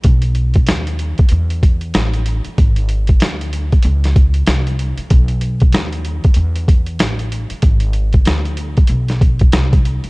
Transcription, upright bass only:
0.04 0.65 B1 loud
0.68 1.16 D#2 medium
1.32 1.92 E2 loud
1.95 2.43 A1 medium
2.46 muted upright bass stroke soft
2.58 3.18 G#1 loud
3.22 3.70 D2 medium
3.72 muted upright bass stroke soft
3.85 4.44 C#2 loud
4.48 4.96 C2 medium
4.98 muted upright bass stroke soft
5.11 5.71 B1 loud
5.74 6.22 D#2 medium
6.25 muted upright bass stroke soft
6.36 6.97 E2 loud
7.00 7.48 A1 medium
7.51 muted upright bass stroke soft
7.63 8.23 G#1 loud
8.26 8.74 D2 medium
8.78 muted upright bass stroke soft
8.89 9.49 B1 medium
9.53 10.01 C2 medium
10.04 muted upright bass stroke soft

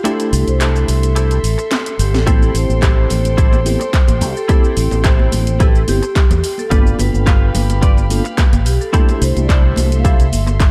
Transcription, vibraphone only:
0.06 0.49 A4 loud
0.48 0.60 C5 medium
0.62 1.13 A4 loud
1.17 2.02 A4 medium
2.00 2.15 G4 loud
2.15 2.57 A4 loud
2.56 3.10 C5 loud
3.11 4.25 C5 loud
4.23 4.37 G4 medium
4.37 4.50 A4 loud
4.51 5.07 A4 loud
5.06 5.63 C5 medium
5.61 5.87 A4 medium
5.89 6.43 G4 loud
6.44 6.58 G4 medium
6.59 7.01 A4 loud
7.00 7.54 B4 loud
7.55 8.70 B4 loud
8.66 8.73 G4 medium
8.81 9.19 A4 loud
9.22 9.43 C5 medium
9.43 9.49 D5 medium
9.50 9.95 C5 medium
9.98 10.05 F5 medium
10.06 10.70 E5 loud

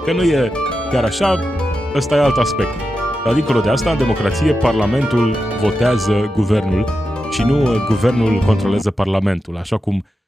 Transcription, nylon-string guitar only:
0.02 0.30 D4 soft
0.02 0.30 F#4 soft
0.02 0.30 A4 soft
0.18 0.52 A3 medium
0.34 0.50 D4 medium
0.34 0.51 F#4 soft
0.34 0.51 A4 soft
0.51 0.65 D4 soft
0.51 0.65 F#4 soft
0.51 0.66 A4 medium
0.67 1.02 C#3 medium
0.85 1.01 C#4 soft
0.85 1.02 G4 soft
0.85 1.02 A4 soft
1.03 1.31 C#4 soft
1.03 1.32 G4 soft
1.03 1.31 A4 soft
1.19 1.53 C#3 medium
1.38 1.51 C#4 soft
1.38 1.51 G4 soft
1.38 1.52 A4 soft
1.52 1.66 C#4 soft
1.52 1.67 G4 soft
1.52 1.67 A4 soft
1.70 2.05 D3 soft
1.90 2.03 D4 soft
1.90 2.05 F#4 soft
1.90 2.05 A4 soft
2.04 2.33 D4 soft
2.04 2.34 F#4 soft
2.04 2.34 A4 soft
2.22 2.57 A3 medium
2.40 2.56 D4 soft
2.40 2.57 F#4 soft
2.40 2.57 A4 medium
2.57 2.71 D4 soft
2.57 2.71 F#4 soft
2.57 2.72 A4 soft
2.76 3.10 G3 medium
2.93 3.08 F4 soft
2.93 3.09 G4 soft
2.93 3.10 A#4 soft
3.10 3.38 F4 soft
3.10 3.39 G4 soft
3.10 3.39 A#4 soft
3.27 3.61 D3 medium
3.45 3.61 F4 soft
3.45 3.62 G4 soft
3.45 3.62 A#4 medium
3.62 3.75 F4 soft
3.62 3.76 G4 soft
3.62 3.76 A#4 soft
3.79 4.13 A3 medium
3.97 4.14 G4 soft
3.97 4.14 A4 soft
3.97 4.15 C#5 soft
4.15 4.42 G4 soft
4.15 4.42 A4 soft
4.15 4.43 C#5 soft
4.30 4.63 E3 medium
4.47 4.64 G4 soft
4.47 4.63 A4 soft
4.47 4.64 C#5 medium
4.65 4.78 G4 soft
4.65 4.77 A4 soft
4.65 4.78 C#5 medium
4.82 5.15 D3 medium
5.00 5.16 D4 soft
5.00 5.16 F#4 soft
5.00 5.16 A4 soft
5.17 5.44 D4 soft
5.17 5.45 F#4 soft
5.17 5.45 A4 soft
5.32 5.66 A3 medium
5.51 5.66 D4 soft
5.51 5.66 F#4 soft
5.51 5.67 A4 medium
5.67 5.80 D4 soft
5.67 5.80 F#4 soft
5.67 5.81 A4 soft
5.84 6.18 G3 medium
6.02 6.17 G4 soft
6.02 6.18 A4 soft
6.02 6.18 A#4 soft
6.19 6.47 G4 soft
6.19 6.47 A4 soft
6.19 6.47 A#4 soft
6.37 6.70 D3 medium
6.55 6.69 G4 soft
6.55 6.70 A4 soft
6.55 6.70 A#4 soft
6.55 6.71 G5 medium
6.70 6.84 G4 soft
6.70 6.84 A4 soft
6.70 6.84 A#4 soft
6.70 6.87 D5 soft
6.87 7.22 D#3 medium
7.05 7.23 D4 soft
7.05 7.23 D#4 soft
7.05 7.24 G4 soft
7.24 7.52 D4 soft
7.24 7.52 D#4 soft
7.24 7.52 G4 soft
7.40 7.74 A#3 medium
7.60 7.75 D4 soft
7.60 7.75 D#4 soft
7.60 7.74 G4 medium
7.76 7.88 D4 soft
7.76 7.88 D#4 soft
7.76 7.88 G4 soft
7.90 8.24 C3 medium
8.09 8.24 A#3 soft
8.09 8.25 C4 soft
8.09 8.25 D#4 medium
8.25 8.53 A#3 soft
8.25 8.53 C4 soft
8.25 8.53 D#4 soft
8.42 8.75 G3 medium
8.61 8.74 A#3 medium
8.61 8.75 C4 medium
8.61 8.75 D#4 medium
8.75 8.82 A#3 soft
8.75 8.82 C4 soft
8.75 8.82 D#4 medium

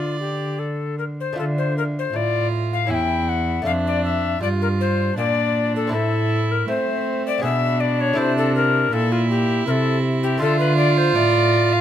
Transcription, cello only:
0.00 1.14 D3 medium
1.39 2.10 D3 medium
2.14 2.90 A2 medium
2.89 3.65 E2 medium
3.66 4.40 F2 medium
4.41 5.15 G2 medium
5.18 5.95 A#2 medium
5.93 6.68 A2 medium
6.68 7.45 A3 medium
7.43 8.17 B2 medium
8.18 8.91 C3 medium
8.92 9.66 A#2 medium
9.68 10.43 C3 medium
10.41 11.16 D3 medium
11.16 11.80 A2 medium

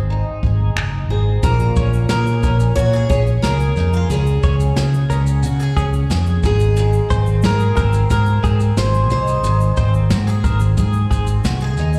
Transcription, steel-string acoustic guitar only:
1.10 1.44 G#4 medium
1.43 2.06 A#4 medium
2.09 2.75 A#4 medium
2.75 3.07 C#5 loud
3.09 3.19 C#5 loud
3.42 4.10 A#4 medium
4.10 4.73 G#4 medium
6.45 7.45 G#4 medium
7.45 8.10 A#4 loud
8.11 8.78 A#4 medium
8.78 9.10 C5 medium
9.11 11.74 C5 medium

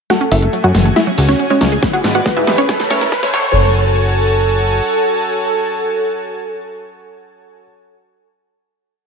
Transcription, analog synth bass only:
0.32 0.49 F#1 loud
0.64 0.72 F#2 medium
0.75 0.92 F#1 loud
1.18 1.35 C#2 medium
1.61 1.78 C#2 medium
2.04 2.21 G#1 loud
2.37 2.45 G#2 loud
2.47 2.64 G#1 loud
2.91 3.08 A2 medium
3.34 4.81 F#1 loud

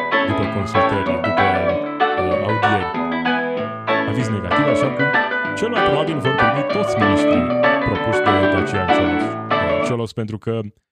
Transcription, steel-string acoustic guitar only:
0.00 0.40 E2 medium
0.11 0.28 E3 medium
0.11 0.29 A3 medium
0.11 0.29 C#4 medium
0.11 0.27 E4 medium
0.28 0.43 C#4 soft
0.28 0.42 E4 medium
0.43 1.03 A2 medium
0.74 1.04 E3 medium
0.74 1.05 G3 medium
0.74 1.05 C#4 medium
0.74 1.05 E4 medium
1.06 1.66 E2 medium
1.37 1.67 E3 medium
1.37 1.68 G3 medium
1.37 1.68 C#4 medium
1.37 1.68 E4 medium
1.69 1.98 D3 medium
2.00 2.17 D3 medium
2.00 2.17 A3 medium
2.00 2.17 D4 medium
2.00 2.16 F#4 medium
2.17 2.32 D4 soft
2.17 2.31 F#4 medium
2.32 2.62 G#2 medium
2.63 2.93 F#2 medium
2.94 3.54 E2 loud
3.25 3.55 E3 medium
3.25 3.56 G#3 medium
3.25 3.56 B3 medium
3.25 3.56 E4 medium
3.57 4.17 A2 medium
3.88 4.18 E3 medium
3.88 4.18 A3 medium
3.88 4.19 C#4 medium
3.88 4.19 E4 medium
4.20 4.79 A2 medium
4.50 4.81 D3 medium
4.50 4.81 A3 medium
4.50 4.81 D4 medium
4.50 4.82 E4 medium
4.83 5.12 B2 medium
5.14 5.44 A2 medium
5.45 6.05 G2 medium
5.76 5.93 D3 medium
5.76 5.93 G3 medium
5.76 5.93 B3 medium
5.76 5.92 G4 loud
5.93 6.08 B3 soft
5.93 6.07 G4 medium
6.07 6.37 F#2 medium
6.39 6.69 G2 medium
6.70 7.30 A2 loud
7.01 7.31 D3 medium
7.01 7.31 A3 medium
7.01 7.32 D4 medium
7.01 7.32 E4 medium
7.33 7.62 B2 medium
7.64 7.94 C#3 medium
7.95 8.55 D3 loud
8.26 8.43 F#3 medium
8.26 8.43 A3 medium
8.26 8.43 D4 medium
8.26 8.42 E4 medium
8.43 8.58 D4 medium
8.43 8.57 E4 medium
8.58 9.18 A2 medium
8.88 9.18 F#3 medium
8.88 9.19 A3 loud
8.88 9.19 D4 loud
8.88 9.19 E4 loud
9.20 9.80 A2 medium
9.50 9.81 D3 medium
9.50 9.81 A3 medium
9.50 9.82 D4 medium
9.50 9.82 E4 medium
9.82 9.96 E2 medium

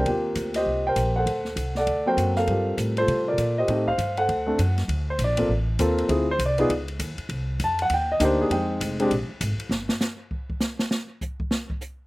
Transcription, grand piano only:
0.00 0.52 A#4 medium
0.00 0.52 C5 medium
0.00 0.57 G5 medium
0.06 0.90 A#3 soft
0.06 0.90 C4 soft
0.06 0.91 F4 soft
0.06 0.56 G4 medium
0.56 1.12 G4 medium
0.56 0.87 C5 medium
0.56 0.83 D#5 medium
0.87 1.26 A#4 medium
0.87 1.17 C5 medium
0.87 1.14 G5 medium
1.16 1.73 A4 medium
1.16 1.73 C5 medium
1.16 1.72 F#5 medium
1.77 2.33 A4 medium
1.77 2.04 D5 medium
1.77 2.33 F#5 medium
2.06 2.46 F#3 medium
2.06 2.45 A#3 medium
2.06 2.45 C4 medium
2.06 2.38 A#4 medium
2.06 2.46 C5 medium
2.06 2.38 G5 medium
2.37 2.93 A4 medium
2.37 2.94 A#4 medium
2.37 2.75 F5 medium
2.49 3.31 G3 soft
2.49 3.32 C4 soft
2.49 2.98 F4 soft
2.49 3.32 G4 soft
2.98 3.27 F4 medium
2.98 3.54 A4 medium
2.98 3.25 C5 medium
3.28 3.66 F4 medium
3.28 3.66 A#4 medium
3.28 3.55 D5 medium
3.58 3.69 G4 medium
3.58 3.87 C5 medium
3.58 3.88 D#5 medium
3.68 3.85 A3 medium
3.68 3.85 C4 medium
3.68 3.85 D#4 soft
3.68 3.86 G4 medium
3.88 4.17 C5 medium
3.88 4.18 F5 medium
4.18 4.46 A4 medium
4.18 4.74 C5 medium
4.18 4.74 F#5 medium
4.46 4.57 A3 medium
4.46 4.57 C4 soft
4.46 4.57 D4 soft
4.46 4.58 A4 medium
5.10 5.20 C5 medium
5.24 5.50 D5 medium
5.37 5.48 A#3 soft
5.37 5.48 C4 medium
5.37 5.48 F4 medium
5.37 5.48 A4 medium
5.79 6.09 A#3 medium
5.79 6.07 C4 medium
5.79 6.09 F4 medium
5.79 6.10 A4 medium
6.08 6.26 C4 medium
6.08 6.26 E4 medium
6.08 6.26 F4 soft
6.08 6.26 G#4 medium
6.31 6.41 C5 medium
6.46 6.71 D5 medium
6.58 6.69 B3 medium
6.58 6.69 D#4 medium
6.58 6.69 F4 medium
6.58 6.70 G#4 medium
7.64 7.80 A5 medium
7.82 7.92 F#5 medium
7.94 8.10 G5 medium
8.12 8.21 D#5 medium
8.20 8.50 A#3 medium
8.20 8.50 D4 medium
8.20 8.50 D#4 medium
8.20 8.51 G4 medium
8.25 8.41 C5 medium
8.41 8.79 G#4 medium
8.51 8.96 G#3 medium
8.51 8.96 C4 medium
8.51 8.96 D#4 soft
8.51 8.96 G5 medium
9.00 9.10 G#3 medium
9.00 9.10 C4 medium
9.00 9.11 D4 medium
9.00 9.11 G4 medium

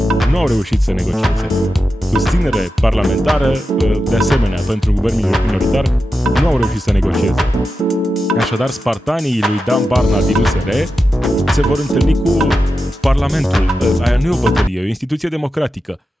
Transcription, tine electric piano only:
0.10 0.17 F#3 medium
0.10 0.17 A3 medium
0.10 0.17 C#4 medium
0.10 0.17 E4 medium
0.10 0.17 A4 medium
1.50 1.63 F#3 medium
1.50 1.64 A3 medium
1.50 1.64 C#4 medium
1.50 1.64 E4 medium
1.50 1.64 A4 loud
2.15 2.22 F#3 medium
2.15 2.22 A3 medium
2.15 2.22 C#4 medium
2.15 2.22 E4 medium
2.15 2.23 A4 medium
3.03 3.17 F#3 medium
3.03 3.17 A3 medium
3.03 3.17 C#4 medium
3.03 3.17 E4 medium
3.03 3.18 A4 loud
3.43 3.50 F#3 medium
3.43 3.50 A3 medium
3.43 3.50 C#4 medium
3.43 3.51 E4 medium
3.43 3.51 A4 loud
3.69 4.17 F#3 medium
3.69 4.17 A3 medium
3.69 4.17 C#4 medium
3.69 4.17 E4 medium
3.69 4.17 A4 medium
4.20 4.27 F#3 medium
4.20 4.27 A3 medium
4.20 4.27 C#4 medium
4.20 4.28 E4 medium
4.20 4.28 A4 medium
5.60 5.74 F#3 medium
5.60 5.74 A3 medium
5.60 5.74 C#4 medium
5.60 5.74 E4 medium
5.60 5.74 A4 loud
6.25 6.32 F#3 medium
6.25 6.33 A3 medium
6.25 6.33 B3 medium
6.25 6.33 D4 medium
6.25 6.33 A4 medium
7.14 7.27 F#3 medium
7.14 7.28 A3 medium
7.14 7.28 B3 medium
7.14 7.28 D4 medium
7.14 7.28 A4 loud
7.54 7.61 F#3 medium
7.54 7.61 A3 medium
7.54 7.61 B3 medium
7.54 7.61 D4 medium
7.54 7.61 A4 loud
7.79 8.27 F#3 medium
7.79 8.28 A3 medium
7.79 8.28 C#4 medium
7.79 8.28 E4 medium
7.79 8.28 A4 loud
8.31 8.38 F#3 medium
8.31 8.38 A3 medium
8.31 8.38 C#4 medium
8.31 8.38 E4 medium
8.31 8.38 A4 medium
9.70 9.84 G#3 medium
9.70 9.84 B3 medium
9.70 9.84 D4 medium
9.70 9.84 E4 medium
9.70 9.84 B4 loud
9.96 10.30 F#3 loud
9.96 10.30 A3 medium
9.96 10.30 C#4 medium
9.96 10.30 E4 medium
9.96 10.31 A4 loud
10.35 10.43 F#3 medium
10.35 10.43 A3 medium
10.35 10.43 C#4 medium
10.35 10.43 E4 medium
10.35 10.43 A4 medium
11.24 11.37 F#3 medium
11.24 11.38 A3 medium
11.24 11.38 C#4 medium
11.24 11.38 E4 medium
11.24 11.38 A4 loud
11.63 11.71 F#3 medium
11.63 11.71 A3 medium
11.63 11.71 C#4 medium
11.63 11.71 E4 medium
11.63 11.71 A4 loud
11.89 12.37 F#3 medium
11.89 12.38 A3 medium
11.89 12.38 C#4 medium
11.89 12.38 E4 medium
11.89 12.38 A4 loud
12.41 12.48 F#3 medium
12.41 12.48 A3 medium
12.41 12.48 C#4 medium
12.41 12.48 E4 medium
12.41 12.48 A4 medium
13.80 13.94 F#3 medium
13.80 13.94 A3 medium
13.80 13.94 C#4 medium
13.80 13.94 E4 medium
13.80 13.95 A4 loud
14.46 14.53 F#3 medium
14.46 14.53 A3 medium
14.46 14.53 B3 medium
14.46 14.53 D4 medium
14.46 14.53 A4 medium

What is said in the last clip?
nu au reușit să negocieze. Susținere parlamentară, uh, de asemenea, pentru un guvern minoritar, nu au reușit să negocieze. Așadar, spartanii lui Dan Barna din USR se vor întâlni cu Parlamentul. Uh, aia nu e o bătălie, e o instituție democratică.